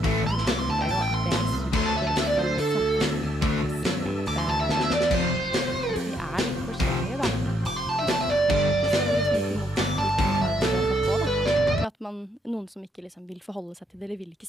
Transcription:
<<
  \new Staff \with { instrumentName = "Lead electric guitar" } { \time 4/4 \key f \lydian \tempo 4 = 142 r8 c'''8 d'''16 c'''16 a''16 g''16 a''16 g''16 c'''4 r8 | c'''16 a''16 e''16 a''16 e''16 d''16 c''8 a'4 r4 | r2 d'''16 c'''16 a''16 e''16 a''16 e''16 d''8 | c''2 r2 |
r2 d'''16 c'''16 a''16 e''16 a''16 e''16 d''8 | d''2 r4 d'''8 a''8~ | a''8 e''8 a'4. b'8 d''8 e''8 | }
  \new Staff \with { instrumentName = "Tonewheel organ" } { \time 4/4 \key f \lydian <a b e'>1 | <d' a' e''>1~ | <d' a' e''>1 | <f c' g'>1~ |
<f c' g'>1 | <g d' a'>1~ | <g d' a'>1 | }
  \new Staff \with { instrumentName = "Distorted electric guitar" } { \clef bass \time 4/4 \key f \lydian <a, e a>8 r2. r8 | <d a d'>8 r2. r8 | <d a d'>8 r2. r8 | <f, c f>8 r2. r8 |
<f, c f>8 r2. r8 | <g, d g>8 r2. r8 | <g, d g>8 r2. r8 | }
  \new Staff \with { instrumentName = "Overdriven electric guitar" } { \clef bass \time 4/4 \key f \lydian <a, e a>8 r2. r8 | <d a d'>8 r2. r8 | <d a d'>8 r2. r8 | <f, c f>8 r2. r8 |
<f, c f>8 r2. r8 | <g, d g>8 r2. r8 | <g, d g>8 r2. r8 | }
  \new Staff \with { instrumentName = "Picked electric bass" } { \clef bass \time 4/4 \key f \lydian a,,8 a,,8 c,8 d,8 a,,8 a,,8 a,,8 c,8 | d,4 d,8 d,8 d8 d,8 d,8 d,8 | d,8 d,8 fis,8 g,8 d,8 d,8 d,8 e,8 | f,,4 f,,8 f,,8 f,8 f,,8 f,,8 f,,8 |
f,,8 f,,8 a,,8 a,,8 f,,8 f,,8 f,,8 fis,,8 | g,,4 g,,8 g,,8 g,8 g,,8 g,,8 g,,8 | g,,8 g,,8 b,,8 c,8 g,,8 g,,8 g,,8 gis,,8 | }
  \new DrumStaff \with { instrumentName = "Drums" } \drummode { \time 4/4 <hho bd>8. sn16 <hho sn>4 hho4 <hho sn>4 | <cymc bd>4 <hho sn>4 hho4 <hho sn>4 | <hho bd>4 <hho sn>4 hho4 sn16 sn16 sn16 sn16 | <cymc bd>4 <hho sn>4 hho4 <hho sn>4 |
<hho bd>4 <hho sn>4 hho4 <hho sn>4 | <cymc bd>8. sn16 <hho sn>4 hho4 <hho sn>4 | <hho bd>4 <hho sn>4 hho4 sn16 tommh16 toml16 tomfh16 | }
>>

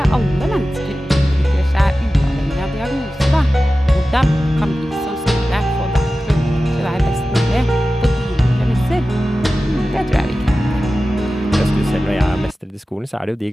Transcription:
<<
  \new Staff \with { instrumentName = "Grand piano" } { \time 6/8 \key fis \mixolydian \tempo 4. = 58 << { r2. | r2 fis''8 cis''8 | r2. | r2 ais'4 |
r2. | r2. | } \\ { fis8 cis'8 b'8 cis''8 b'8 cis''8 | cis8 cis'8 b'8 cis''8 b'4 | dis8 ais8 g'8 ais'8 g'8 ais'8 | ais,8 ais8 g'8 ais'8 g'8 ais'8 |
b,8 fis8 gis8 dis'8 fis'8 dis'8 | fis,8 fis8 gis8 dis'8 fis'8 dis'8 | } >> }
  \new Staff \with { instrumentName = "String section" } { \time 6/8 \key fis \mixolydian r2. | r2. | r2. | r2. |
<gis b dis'>2.~ | <gis b dis'>2. | }
  \new Staff \with { instrumentName = "Fingered electric bass" } { \clef bass \time 6/8 \key fis \mixolydian fis,,4. cis,4. | fis,,4. cis,4. | dis,4. ais,,4. | dis,4. ais,,4. |
b,,4. fis,,4. | b,,4. fis,,4. | }
  \new DrumStaff \with { instrumentName = "Drums" } \drummode { \time 6/8 <bd cymr>8 cymr8 cymr8 <cymr sn>8 cymr8 <bd cymr>8 | <bd cymr>8 cymr8 cymr8 <cymr sn>8 cymr8 <bd cymr>8 | <bd cymr>8 cymr8 cymr8 <cymr sn>8 cymr8 <bd cymr>8 | <bd cymr>8 cymr8 <bd cymr>8 <cymr sn>8 cymr8 <bd cymr>8 |
<bd cymr>8 cymr8 cymr8 <cymr sn>8 cymr8 <bd cymr>8 | <bd cymr>8 cymr8 cymr8 <cymr sn>8 cymr8 <bd cymr>8 | }
>>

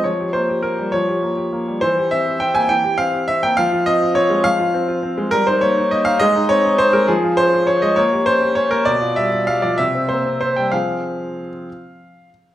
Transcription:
\new Staff \with { instrumentName = "Grand piano" } { \time 6/8 \key f \minor \tempo 4. = 68 << { des''8 c''8 bes'8 des''4. | c''8 e''8 g''16 aes''16 g''8 f''8 e''16 g''16 | f''8 ees''8 des''8 f''4. | bes'16 c''16 des''8 ees''16 f''16 ees''8 des''8 c''16 bes'16 |
aes'8 c''8 des''16 ees''16 des''8 c''8 des''16 bes'16 | d''8 e''8 f''16 d''16 e''8 c''8 c''16 g''16 | f''2~ f''8 r8 | } \\ { f16 g'16 bes16 g'16 bes16 g16 f16 g'16 bes16 g'16 bes16 g16 | e16 g'16 c'16 g'16 c'16 bes16 e16 g'16 c'16 g'16 c'16 bes16 | f16 f'16 c'16 f'16 c'16 aes16 f16 f'16 c'16 f'16 c'16 aes16 | g16 ees'16 bes16 ees'16 bes16 ees'16 aes16 ees'16 c'16 ees'16 c'16 aes16 |
f16 f'16 des'16 f'16 des'16 aes16 bes16 g'16 des'16 g'16 des'16 bes16 | b,16 f'16 g16 f'16 g16 f16 c16 c'16 bes16 c'16 bes16 g16 | <f c' aes'>4. r4. | } >> }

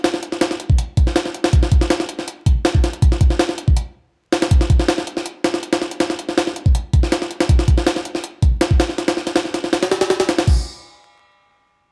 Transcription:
\new DrumStaff \with { instrumentName = "Drums" } \drummode { \time 4/4 \tempo 4 = 161 <hh sn>16 sn16 hh16 sn16 <hh sn>16 sn16 hh16 bd16 hh8 <hh bd>16 sn16 <hh sn>16 sn16 hh16 <hh sn>16 | <hh bd>16 sn16 <hh bd>16 sn16 <hh sn>16 sn16 hh16 sn16 hh8 <hh bd>8 <hh sn>16 bd16 <hh sn>16 hh16 | <hh bd>16 sn16 <hh bd>16 sn16 <hh sn>16 sn16 hh16 bd16 hh4 r8 <hh sn>16 <hh sn>16 | <hh bd>16 sn16 <hh bd>16 sn16 <hh sn>16 sn16 hh16 sn16 hh8 <hh sn>16 sn16 hh16 <hh sn>16 sn16 hh16 |
<hh sn>16 sn16 hh16 sn16 <hh sn>16 sn16 hh16 bd16 hh8 <hh bd>16 sn16 <hh sn>16 sn16 hh16 <hh sn>16 | <hh bd>16 sn16 <hh bd>16 sn16 <hh sn>16 sn16 hh16 sn16 hh8 <hh bd>8 <hh sn>16 bd16 <hh sn>16 sn16 | <hh sn>16 <hh sn>16 sn16 <hh sn>16 <hh sn>16 sn16 <hh sn>16 sn16 <hh sn>16 <hh sn>16 <hh sn>16 <hh sn>16 <hh sn>16 <hh sn>16 <hh sn>16 <hh sn>16 | <cymc bd>4 r4 r4 r4 | }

